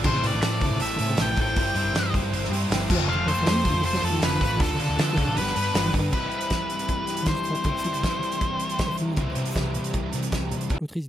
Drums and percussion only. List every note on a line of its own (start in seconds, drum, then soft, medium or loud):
0.04 kick loud
0.04 crash loud
0.23 open hi-hat medium
0.42 snare loud
0.42 open hi-hat medium
0.61 kick medium
0.61 open hi-hat medium
0.80 open hi-hat medium
0.99 open hi-hat medium
1.17 snare loud
1.17 open hi-hat medium
1.37 kick medium
1.37 open hi-hat medium
1.56 kick loud
1.56 open hi-hat medium
1.75 open hi-hat medium
1.95 snare loud
1.95 open hi-hat medium
2.14 kick medium
2.14 open hi-hat medium
2.34 open hi-hat medium
2.44 snare soft
2.53 open hi-hat medium
2.71 snare loud
2.71 open hi-hat medium
2.90 kick loud
2.90 crash loud
3.28 open hi-hat medium
3.46 snare loud
3.46 open hi-hat medium
3.65 kick medium
3.65 open hi-hat medium
3.83 open hi-hat medium
3.94 snare soft
4.03 open hi-hat medium
4.22 snare loud
4.22 open hi-hat medium
4.41 kick medium
4.41 open hi-hat medium
4.60 kick loud
4.60 open hi-hat medium
4.80 open hi-hat medium
4.99 snare loud
4.99 open hi-hat medium
5.17 kick medium
5.17 open hi-hat medium
5.37 open hi-hat medium
5.47 snare soft
5.56 open hi-hat medium
5.75 snare loud
5.75 open hi-hat medium
5.94 kick medium
5.94 open hi-hat medium
6.13 kick loud
6.13 crash medium
6.32 closed hi-hat medium
6.41 closed hi-hat medium
6.50 kick medium
6.50 snare medium
6.50 closed hi-hat medium
6.70 closed hi-hat medium
6.79 closed hi-hat medium
6.89 kick medium
6.89 closed hi-hat soft
7.07 snare soft
7.07 closed hi-hat medium
7.17 closed hi-hat medium
7.26 kick loud
7.26 snare medium
7.26 closed hi-hat medium
7.45 closed hi-hat soft
7.55 closed hi-hat medium
7.64 kick loud
7.64 closed hi-hat soft
7.84 closed hi-hat medium
7.94 closed hi-hat medium
8.03 kick medium
8.03 snare medium
8.03 closed hi-hat soft
8.23 closed hi-hat soft
8.32 closed hi-hat medium
8.41 kick medium
8.41 closed hi-hat soft
8.60 closed hi-hat medium
8.69 closed hi-hat medium
8.79 kick loud
8.79 snare loud
8.79 closed hi-hat medium
8.98 closed hi-hat medium
9.17 kick loud
9.17 closed hi-hat medium
9.35 closed hi-hat medium
9.46 closed hi-hat medium
9.55 kick medium
9.55 snare medium
9.55 closed hi-hat medium
9.74 closed hi-hat medium
9.84 closed hi-hat medium
9.94 kick medium
9.94 closed hi-hat medium
10.13 snare soft
10.13 closed hi-hat medium
10.23 closed hi-hat medium
10.32 kick loud
10.32 snare loud
10.32 closed hi-hat medium
10.51 closed hi-hat medium
10.61 closed hi-hat medium
10.70 kick loud
10.70 closed hi-hat soft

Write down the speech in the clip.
de l'aîné et le basket de maman. Pour plaire à toute la famille, l'éditeur commande une illustration colorée et un bras naïve. L'illustrateur s'exécute, ça finit en bain de sang. L'autrice